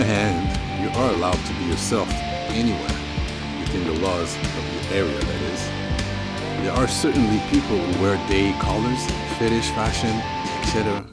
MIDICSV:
0, 0, Header, 1, 8, 480
1, 0, Start_track
1, 0, Tempo, 776197
1, 1300, Time_signature, 4, 2, 24, 8
1, 6794, End_track
2, 0, Start_track
2, 0, Title_t, "Soft synth lead"
2, 0, Program_c, 0, 80
2, 0, Note_on_c, 0, 74, 119
2, 103, Note_on_c, 0, 79, 126
2, 112, Note_off_c, 0, 74, 0
2, 1063, Note_off_c, 0, 79, 0
2, 1287, Note_on_c, 0, 77, 127
2, 1990, Note_off_c, 0, 77, 0
2, 2990, Note_on_c, 0, 72, 93
2, 3215, Note_on_c, 0, 74, 121
2, 3225, Note_off_c, 0, 72, 0
2, 3932, Note_on_c, 0, 77, 108
2, 3942, Note_off_c, 0, 74, 0
2, 4178, Note_on_c, 0, 79, 116
2, 4188, Note_off_c, 0, 77, 0
2, 4890, Note_on_c, 0, 81, 127
2, 4900, Note_off_c, 0, 79, 0
2, 5844, Note_off_c, 0, 81, 0
2, 5848, Note_on_c, 0, 81, 110
2, 6088, Note_on_c, 0, 79, 109
2, 6098, Note_off_c, 0, 81, 0
2, 6325, Note_on_c, 0, 81, 103
2, 6334, Note_off_c, 0, 79, 0
2, 6794, Note_off_c, 0, 81, 0
2, 6794, End_track
3, 0, Start_track
3, 0, Title_t, "Analog synth pad"
3, 0, Program_c, 1, 89
3, 3216, Note_on_c, 1, 65, 89
3, 3216, Note_on_c, 1, 71, 80
3, 3218, Note_on_c, 1, 74, 81
3, 3220, Note_on_c, 1, 79, 99
3, 5116, Note_off_c, 1, 71, 0
3, 5118, Note_off_c, 1, 79, 0
3, 5143, Note_on_c, 1, 72, 82
3, 5143, Note_on_c, 1, 81, 101
3, 6070, Note_off_c, 1, 74, 0
3, 6097, Note_on_c, 1, 74, 68
3, 6794, Note_off_c, 1, 65, 0
3, 6794, Note_off_c, 1, 72, 0
3, 6794, Note_off_c, 1, 74, 0
3, 6794, Note_off_c, 1, 81, 0
3, 6794, End_track
4, 0, Start_track
4, 0, Title_t, "Distorted electric guitar"
4, 0, Program_c, 2, 30
4, 0, Note_on_c, 2, 43, 86
4, 0, Note_on_c, 2, 50, 82
4, 0, Note_on_c, 2, 55, 88
4, 85, Note_off_c, 2, 55, 0
4, 92, Note_on_c, 2, 55, 77
4, 102, Note_off_c, 2, 50, 0
4, 109, Note_on_c, 2, 50, 65
4, 338, Note_off_c, 2, 43, 0
4, 815, Note_on_c, 2, 43, 69
4, 816, Note_off_c, 2, 50, 0
4, 824, Note_on_c, 2, 50, 80
4, 825, Note_off_c, 2, 55, 0
4, 832, Note_on_c, 2, 55, 86
4, 1054, Note_off_c, 2, 55, 0
4, 1061, Note_on_c, 2, 55, 77
4, 1070, Note_off_c, 2, 50, 0
4, 1077, Note_on_c, 2, 50, 62
4, 1284, Note_off_c, 2, 43, 0
4, 1285, Note_off_c, 2, 50, 0
4, 1287, Note_off_c, 2, 55, 0
4, 1293, Note_on_c, 2, 50, 102
4, 1304, Note_on_c, 2, 57, 100
4, 1311, Note_on_c, 2, 62, 106
4, 1535, Note_off_c, 2, 62, 0
4, 1537, Note_on_c, 2, 62, 75
4, 1547, Note_off_c, 2, 57, 0
4, 1554, Note_on_c, 2, 57, 69
4, 1768, Note_off_c, 2, 50, 0
4, 1775, Note_on_c, 2, 50, 75
4, 1777, Note_off_c, 2, 57, 0
4, 1785, Note_on_c, 2, 57, 90
4, 1791, Note_off_c, 2, 62, 0
4, 1794, Note_on_c, 2, 62, 84
4, 2018, Note_off_c, 2, 62, 0
4, 2020, Note_on_c, 2, 62, 81
4, 2031, Note_off_c, 2, 57, 0
4, 2038, Note_on_c, 2, 57, 68
4, 2258, Note_off_c, 2, 50, 0
4, 2733, Note_on_c, 2, 50, 78
4, 2738, Note_off_c, 2, 57, 0
4, 2745, Note_on_c, 2, 57, 85
4, 2750, Note_off_c, 2, 62, 0
4, 2752, Note_on_c, 2, 62, 88
4, 2977, Note_off_c, 2, 62, 0
4, 2980, Note_on_c, 2, 62, 77
4, 2990, Note_off_c, 2, 57, 0
4, 2997, Note_on_c, 2, 57, 68
4, 3202, Note_off_c, 2, 50, 0
4, 3215, Note_off_c, 2, 57, 0
4, 3219, Note_on_c, 2, 43, 96
4, 3227, Note_on_c, 2, 50, 112
4, 3235, Note_on_c, 2, 55, 107
4, 3454, Note_off_c, 2, 55, 0
4, 3461, Note_on_c, 2, 55, 77
4, 3471, Note_off_c, 2, 50, 0
4, 3478, Note_on_c, 2, 50, 65
4, 3693, Note_off_c, 2, 43, 0
4, 3700, Note_on_c, 2, 43, 83
4, 3703, Note_off_c, 2, 50, 0
4, 3709, Note_off_c, 2, 55, 0
4, 3710, Note_on_c, 2, 50, 85
4, 3717, Note_on_c, 2, 55, 88
4, 3932, Note_off_c, 2, 55, 0
4, 3939, Note_on_c, 2, 55, 82
4, 3948, Note_off_c, 2, 50, 0
4, 3955, Note_on_c, 2, 50, 70
4, 4179, Note_off_c, 2, 43, 0
4, 4656, Note_on_c, 2, 43, 76
4, 4658, Note_off_c, 2, 50, 0
4, 4665, Note_off_c, 2, 55, 0
4, 4665, Note_on_c, 2, 50, 80
4, 4673, Note_on_c, 2, 55, 82
4, 4888, Note_off_c, 2, 55, 0
4, 4895, Note_on_c, 2, 55, 79
4, 4904, Note_off_c, 2, 50, 0
4, 4912, Note_on_c, 2, 50, 67
4, 5122, Note_off_c, 2, 43, 0
4, 5122, Note_off_c, 2, 55, 0
4, 5128, Note_off_c, 2, 50, 0
4, 5135, Note_on_c, 2, 50, 93
4, 5144, Note_off_c, 2, 62, 0
4, 5147, Note_on_c, 2, 57, 101
4, 5152, Note_on_c, 2, 62, 104
4, 5368, Note_off_c, 2, 62, 0
4, 5376, Note_on_c, 2, 62, 81
4, 5386, Note_off_c, 2, 57, 0
4, 5393, Note_on_c, 2, 57, 63
4, 5605, Note_off_c, 2, 50, 0
4, 5612, Note_on_c, 2, 50, 78
4, 5615, Note_off_c, 2, 57, 0
4, 5623, Note_on_c, 2, 57, 85
4, 5624, Note_off_c, 2, 62, 0
4, 5631, Note_on_c, 2, 62, 89
4, 5848, Note_off_c, 2, 62, 0
4, 5855, Note_on_c, 2, 62, 80
4, 5866, Note_off_c, 2, 57, 0
4, 5874, Note_on_c, 2, 57, 65
4, 6079, Note_off_c, 2, 50, 0
4, 6081, Note_off_c, 2, 62, 0
4, 6090, Note_off_c, 2, 57, 0
4, 6092, Note_on_c, 2, 41, 97
4, 6103, Note_on_c, 2, 48, 107
4, 6110, Note_on_c, 2, 53, 112
4, 6563, Note_off_c, 2, 41, 0
4, 6570, Note_on_c, 2, 41, 72
4, 6572, Note_off_c, 2, 48, 0
4, 6580, Note_on_c, 2, 48, 83
4, 6581, Note_off_c, 2, 53, 0
4, 6588, Note_on_c, 2, 53, 84
4, 6794, Note_off_c, 2, 41, 0
4, 6794, Note_off_c, 2, 48, 0
4, 6794, Note_off_c, 2, 53, 0
4, 6794, End_track
5, 0, Start_track
5, 0, Title_t, "Overdriven electric guitar"
5, 0, Program_c, 3, 29
5, 0, Note_on_c, 3, 43, 87
5, 0, Note_on_c, 3, 50, 77
5, 0, Note_on_c, 3, 53, 76
5, 0, Note_on_c, 3, 59, 83
5, 0, Note_on_c, 3, 62, 90
5, 94, Note_off_c, 3, 43, 0
5, 331, Note_off_c, 3, 50, 0
5, 333, Note_on_c, 3, 43, 93
5, 338, Note_on_c, 3, 50, 97
5, 340, Note_off_c, 3, 59, 0
5, 341, Note_off_c, 3, 53, 0
5, 344, Note_on_c, 3, 53, 95
5, 348, Note_on_c, 3, 59, 101
5, 349, Note_off_c, 3, 62, 0
5, 351, Note_on_c, 3, 62, 102
5, 572, Note_off_c, 3, 62, 0
5, 574, Note_on_c, 3, 62, 74
5, 575, Note_off_c, 3, 59, 0
5, 582, Note_on_c, 3, 59, 69
5, 589, Note_off_c, 3, 53, 0
5, 591, Note_on_c, 3, 53, 64
5, 805, Note_off_c, 3, 50, 0
5, 812, Note_on_c, 3, 50, 84
5, 817, Note_off_c, 3, 43, 0
5, 817, Note_off_c, 3, 53, 0
5, 820, Note_off_c, 3, 59, 0
5, 820, Note_on_c, 3, 53, 81
5, 827, Note_on_c, 3, 59, 85
5, 829, Note_off_c, 3, 62, 0
5, 831, Note_on_c, 3, 62, 84
5, 1282, Note_off_c, 3, 50, 0
5, 1290, Note_off_c, 3, 59, 0
5, 1297, Note_on_c, 3, 50, 99
5, 1304, Note_off_c, 3, 53, 0
5, 1306, Note_on_c, 3, 53, 102
5, 1311, Note_on_c, 3, 57, 104
5, 1313, Note_off_c, 3, 62, 0
5, 1315, Note_on_c, 3, 62, 113
5, 1769, Note_off_c, 3, 50, 0
5, 1776, Note_on_c, 3, 50, 84
5, 1779, Note_off_c, 3, 53, 0
5, 1782, Note_off_c, 3, 57, 0
5, 1782, Note_on_c, 3, 53, 79
5, 1789, Note_on_c, 3, 57, 80
5, 1791, Note_off_c, 3, 62, 0
5, 1793, Note_on_c, 3, 62, 90
5, 2245, Note_off_c, 3, 50, 0
5, 2253, Note_on_c, 3, 50, 91
5, 2258, Note_off_c, 3, 53, 0
5, 2259, Note_off_c, 3, 57, 0
5, 2260, Note_on_c, 3, 53, 102
5, 2267, Note_on_c, 3, 57, 112
5, 2270, Note_off_c, 3, 62, 0
5, 2272, Note_on_c, 3, 62, 119
5, 2492, Note_off_c, 3, 62, 0
5, 2495, Note_on_c, 3, 62, 78
5, 2497, Note_off_c, 3, 57, 0
5, 2504, Note_on_c, 3, 57, 76
5, 2509, Note_off_c, 3, 53, 0
5, 2512, Note_on_c, 3, 53, 64
5, 2721, Note_off_c, 3, 50, 0
5, 2728, Note_on_c, 3, 50, 72
5, 2734, Note_off_c, 3, 53, 0
5, 2735, Note_off_c, 3, 57, 0
5, 2736, Note_on_c, 3, 53, 77
5, 2742, Note_on_c, 3, 57, 82
5, 2746, Note_off_c, 3, 62, 0
5, 2749, Note_on_c, 3, 62, 94
5, 3200, Note_off_c, 3, 50, 0
5, 3207, Note_off_c, 3, 57, 0
5, 3212, Note_on_c, 3, 43, 93
5, 3217, Note_on_c, 3, 50, 102
5, 3219, Note_off_c, 3, 53, 0
5, 3222, Note_on_c, 3, 53, 98
5, 3225, Note_on_c, 3, 59, 106
5, 3227, Note_off_c, 3, 62, 0
5, 3229, Note_on_c, 3, 62, 109
5, 3680, Note_off_c, 3, 50, 0
5, 3688, Note_on_c, 3, 50, 75
5, 3694, Note_off_c, 3, 53, 0
5, 3696, Note_off_c, 3, 59, 0
5, 3697, Note_on_c, 3, 53, 78
5, 3703, Note_on_c, 3, 59, 86
5, 3704, Note_off_c, 3, 62, 0
5, 3707, Note_on_c, 3, 62, 92
5, 3935, Note_off_c, 3, 43, 0
5, 4167, Note_off_c, 3, 50, 0
5, 4167, Note_on_c, 3, 43, 93
5, 4175, Note_on_c, 3, 50, 93
5, 4177, Note_off_c, 3, 53, 0
5, 4177, Note_off_c, 3, 59, 0
5, 4179, Note_on_c, 3, 53, 114
5, 4183, Note_off_c, 3, 62, 0
5, 4184, Note_on_c, 3, 59, 106
5, 4185, Note_on_c, 3, 62, 100
5, 4405, Note_off_c, 3, 62, 0
5, 4407, Note_on_c, 3, 62, 83
5, 4408, Note_off_c, 3, 59, 0
5, 4415, Note_on_c, 3, 59, 70
5, 4423, Note_off_c, 3, 53, 0
5, 4425, Note_on_c, 3, 53, 70
5, 4639, Note_off_c, 3, 50, 0
5, 4646, Note_on_c, 3, 50, 81
5, 4651, Note_off_c, 3, 53, 0
5, 4652, Note_off_c, 3, 43, 0
5, 4652, Note_off_c, 3, 59, 0
5, 4653, Note_on_c, 3, 53, 84
5, 4659, Note_on_c, 3, 59, 85
5, 4660, Note_off_c, 3, 62, 0
5, 4663, Note_on_c, 3, 62, 89
5, 5117, Note_off_c, 3, 50, 0
5, 5123, Note_off_c, 3, 59, 0
5, 5128, Note_on_c, 3, 50, 95
5, 5133, Note_off_c, 3, 53, 0
5, 5135, Note_on_c, 3, 53, 108
5, 5142, Note_on_c, 3, 57, 103
5, 5145, Note_off_c, 3, 62, 0
5, 5148, Note_on_c, 3, 62, 111
5, 5603, Note_off_c, 3, 50, 0
5, 5611, Note_off_c, 3, 53, 0
5, 5611, Note_on_c, 3, 50, 78
5, 5616, Note_off_c, 3, 57, 0
5, 5619, Note_on_c, 3, 53, 73
5, 5622, Note_off_c, 3, 62, 0
5, 5623, Note_on_c, 3, 57, 78
5, 5629, Note_on_c, 3, 62, 90
5, 6078, Note_off_c, 3, 50, 0
5, 6082, Note_off_c, 3, 53, 0
5, 6085, Note_off_c, 3, 57, 0
5, 6085, Note_on_c, 3, 41, 92
5, 6088, Note_off_c, 3, 62, 0
5, 6091, Note_on_c, 3, 48, 95
5, 6097, Note_on_c, 3, 53, 95
5, 6099, Note_on_c, 3, 57, 96
5, 6103, Note_on_c, 3, 60, 102
5, 6321, Note_off_c, 3, 60, 0
5, 6328, Note_on_c, 3, 60, 71
5, 6329, Note_off_c, 3, 57, 0
5, 6336, Note_on_c, 3, 57, 73
5, 6339, Note_off_c, 3, 53, 0
5, 6346, Note_on_c, 3, 53, 66
5, 6562, Note_off_c, 3, 48, 0
5, 6567, Note_off_c, 3, 53, 0
5, 6570, Note_off_c, 3, 41, 0
5, 6570, Note_on_c, 3, 48, 79
5, 6575, Note_on_c, 3, 53, 83
5, 6576, Note_off_c, 3, 57, 0
5, 6579, Note_off_c, 3, 60, 0
5, 6583, Note_on_c, 3, 57, 79
5, 6587, Note_on_c, 3, 60, 82
5, 6794, Note_off_c, 3, 48, 0
5, 6794, Note_off_c, 3, 53, 0
5, 6794, Note_off_c, 3, 57, 0
5, 6794, Note_off_c, 3, 60, 0
5, 6794, End_track
6, 0, Start_track
6, 0, Title_t, "Overdriven electric guitar"
6, 0, Program_c, 4, 29
6, 0, Note_on_c, 4, 50, 109
6, 0, Note_on_c, 4, 55, 103
6, 565, Note_off_c, 4, 50, 0
6, 566, Note_off_c, 4, 55, 0
6, 573, Note_on_c, 4, 55, 86
6, 580, Note_on_c, 4, 50, 80
6, 591, Note_on_c, 4, 43, 75
6, 802, Note_off_c, 4, 55, 0
6, 805, Note_off_c, 4, 43, 0
6, 806, Note_off_c, 4, 50, 0
6, 813, Note_on_c, 4, 43, 85
6, 830, Note_on_c, 4, 55, 95
6, 1283, Note_off_c, 4, 43, 0
6, 1291, Note_off_c, 4, 55, 0
6, 2515, Note_on_c, 4, 50, 70
6, 2725, Note_off_c, 4, 50, 0
6, 3229, Note_on_c, 4, 55, 116
6, 4403, Note_off_c, 4, 55, 0
6, 4411, Note_on_c, 4, 55, 87
6, 4419, Note_on_c, 4, 50, 82
6, 4426, Note_on_c, 4, 43, 75
6, 4637, Note_off_c, 4, 43, 0
6, 4640, Note_off_c, 4, 55, 0
6, 4644, Note_off_c, 4, 50, 0
6, 4644, Note_on_c, 4, 43, 78
6, 4664, Note_on_c, 4, 55, 88
6, 5116, Note_off_c, 4, 43, 0
6, 5126, Note_off_c, 4, 55, 0
6, 6794, End_track
7, 0, Start_track
7, 0, Title_t, "Picked electric bass"
7, 0, Program_c, 5, 34
7, 97, Note_on_c, 5, 31, 99
7, 243, Note_off_c, 5, 31, 0
7, 335, Note_on_c, 5, 29, 99
7, 482, Note_off_c, 5, 29, 0
7, 579, Note_on_c, 5, 31, 94
7, 725, Note_off_c, 5, 31, 0
7, 821, Note_on_c, 5, 38, 92
7, 967, Note_off_c, 5, 38, 0
7, 1060, Note_on_c, 5, 43, 91
7, 1206, Note_off_c, 5, 43, 0
7, 1302, Note_on_c, 5, 38, 99
7, 1448, Note_off_c, 5, 38, 0
7, 1539, Note_on_c, 5, 38, 93
7, 1686, Note_off_c, 5, 38, 0
7, 1787, Note_on_c, 5, 38, 95
7, 1931, Note_off_c, 5, 38, 0
7, 2019, Note_on_c, 5, 38, 93
7, 2165, Note_off_c, 5, 38, 0
7, 2262, Note_on_c, 5, 38, 99
7, 2554, Note_off_c, 5, 38, 0
7, 2743, Note_on_c, 5, 38, 90
7, 2888, Note_off_c, 5, 38, 0
7, 2978, Note_on_c, 5, 29, 87
7, 3125, Note_off_c, 5, 29, 0
7, 3221, Note_on_c, 5, 31, 96
7, 3367, Note_off_c, 5, 31, 0
7, 3455, Note_on_c, 5, 31, 99
7, 3602, Note_off_c, 5, 31, 0
7, 3701, Note_on_c, 5, 31, 101
7, 3846, Note_off_c, 5, 31, 0
7, 3936, Note_on_c, 5, 31, 101
7, 4083, Note_off_c, 5, 31, 0
7, 4182, Note_on_c, 5, 29, 93
7, 4327, Note_off_c, 5, 29, 0
7, 4416, Note_on_c, 5, 31, 94
7, 4563, Note_off_c, 5, 31, 0
7, 4660, Note_on_c, 5, 38, 90
7, 4805, Note_off_c, 5, 38, 0
7, 4894, Note_on_c, 5, 43, 84
7, 5041, Note_off_c, 5, 43, 0
7, 5139, Note_on_c, 5, 38, 102
7, 5284, Note_off_c, 5, 38, 0
7, 5375, Note_on_c, 5, 38, 92
7, 5521, Note_off_c, 5, 38, 0
7, 5617, Note_on_c, 5, 38, 95
7, 5762, Note_off_c, 5, 38, 0
7, 5851, Note_on_c, 5, 38, 95
7, 5998, Note_off_c, 5, 38, 0
7, 6098, Note_on_c, 5, 29, 99
7, 6389, Note_off_c, 5, 29, 0
7, 6575, Note_on_c, 5, 29, 90
7, 6721, Note_off_c, 5, 29, 0
7, 6794, End_track
8, 0, Start_track
8, 0, Title_t, "Drums"
8, 95, Note_on_c, 9, 51, 74
8, 157, Note_off_c, 9, 51, 0
8, 335, Note_on_c, 9, 51, 102
8, 339, Note_on_c, 9, 36, 113
8, 397, Note_off_c, 9, 51, 0
8, 401, Note_off_c, 9, 36, 0
8, 581, Note_on_c, 9, 51, 80
8, 643, Note_off_c, 9, 51, 0
8, 819, Note_on_c, 9, 51, 108
8, 821, Note_on_c, 9, 36, 117
8, 823, Note_on_c, 9, 38, 127
8, 881, Note_off_c, 9, 51, 0
8, 883, Note_off_c, 9, 36, 0
8, 885, Note_off_c, 9, 38, 0
8, 1064, Note_on_c, 9, 51, 85
8, 1126, Note_off_c, 9, 51, 0
8, 1303, Note_on_c, 9, 51, 112
8, 1304, Note_on_c, 9, 36, 118
8, 1365, Note_off_c, 9, 51, 0
8, 1366, Note_off_c, 9, 36, 0
8, 1545, Note_on_c, 9, 51, 83
8, 1607, Note_off_c, 9, 51, 0
8, 1786, Note_on_c, 9, 36, 114
8, 1788, Note_on_c, 9, 51, 113
8, 1792, Note_on_c, 9, 38, 120
8, 1848, Note_off_c, 9, 36, 0
8, 1850, Note_off_c, 9, 51, 0
8, 1853, Note_off_c, 9, 38, 0
8, 2029, Note_on_c, 9, 51, 84
8, 2091, Note_off_c, 9, 51, 0
8, 2266, Note_on_c, 9, 36, 109
8, 2267, Note_on_c, 9, 51, 108
8, 2328, Note_off_c, 9, 36, 0
8, 2328, Note_off_c, 9, 51, 0
8, 2507, Note_on_c, 9, 51, 91
8, 2569, Note_off_c, 9, 51, 0
8, 2747, Note_on_c, 9, 36, 127
8, 2748, Note_on_c, 9, 51, 127
8, 2752, Note_on_c, 9, 38, 127
8, 2809, Note_off_c, 9, 36, 0
8, 2810, Note_off_c, 9, 51, 0
8, 2814, Note_off_c, 9, 38, 0
8, 2987, Note_on_c, 9, 51, 86
8, 3049, Note_off_c, 9, 51, 0
8, 3223, Note_on_c, 9, 51, 114
8, 3224, Note_on_c, 9, 36, 114
8, 3285, Note_off_c, 9, 51, 0
8, 3286, Note_off_c, 9, 36, 0
8, 3463, Note_on_c, 9, 51, 84
8, 3525, Note_off_c, 9, 51, 0
8, 3701, Note_on_c, 9, 51, 110
8, 3703, Note_on_c, 9, 36, 119
8, 3705, Note_on_c, 9, 38, 123
8, 3763, Note_off_c, 9, 51, 0
8, 3765, Note_off_c, 9, 36, 0
8, 3767, Note_off_c, 9, 38, 0
8, 3942, Note_on_c, 9, 51, 76
8, 4004, Note_off_c, 9, 51, 0
8, 4182, Note_on_c, 9, 36, 116
8, 4182, Note_on_c, 9, 51, 103
8, 4244, Note_off_c, 9, 36, 0
8, 4244, Note_off_c, 9, 51, 0
8, 4421, Note_on_c, 9, 51, 85
8, 4483, Note_off_c, 9, 51, 0
8, 4546, Note_on_c, 9, 38, 35
8, 4608, Note_off_c, 9, 38, 0
8, 4661, Note_on_c, 9, 36, 122
8, 4661, Note_on_c, 9, 51, 110
8, 4665, Note_on_c, 9, 38, 126
8, 4723, Note_off_c, 9, 36, 0
8, 4723, Note_off_c, 9, 51, 0
8, 4727, Note_off_c, 9, 38, 0
8, 4902, Note_on_c, 9, 51, 80
8, 4964, Note_off_c, 9, 51, 0
8, 5140, Note_on_c, 9, 36, 113
8, 5140, Note_on_c, 9, 51, 101
8, 5202, Note_off_c, 9, 36, 0
8, 5202, Note_off_c, 9, 51, 0
8, 5377, Note_on_c, 9, 51, 83
8, 5438, Note_off_c, 9, 51, 0
8, 5619, Note_on_c, 9, 36, 118
8, 5619, Note_on_c, 9, 51, 109
8, 5623, Note_on_c, 9, 38, 123
8, 5680, Note_off_c, 9, 36, 0
8, 5681, Note_off_c, 9, 51, 0
8, 5685, Note_off_c, 9, 38, 0
8, 5861, Note_on_c, 9, 51, 83
8, 5922, Note_off_c, 9, 51, 0
8, 6099, Note_on_c, 9, 36, 111
8, 6105, Note_on_c, 9, 38, 65
8, 6161, Note_off_c, 9, 36, 0
8, 6167, Note_off_c, 9, 38, 0
8, 6224, Note_on_c, 9, 38, 65
8, 6286, Note_off_c, 9, 38, 0
8, 6461, Note_on_c, 9, 38, 77
8, 6523, Note_off_c, 9, 38, 0
8, 6579, Note_on_c, 9, 36, 120
8, 6584, Note_on_c, 9, 38, 100
8, 6640, Note_off_c, 9, 36, 0
8, 6646, Note_off_c, 9, 38, 0
8, 6794, End_track
0, 0, End_of_file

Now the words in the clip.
hand, you are allowed to be yourself anywhere, within the laws of your area, that is. There are certainly people who wear day collars, fetish fashion, etc.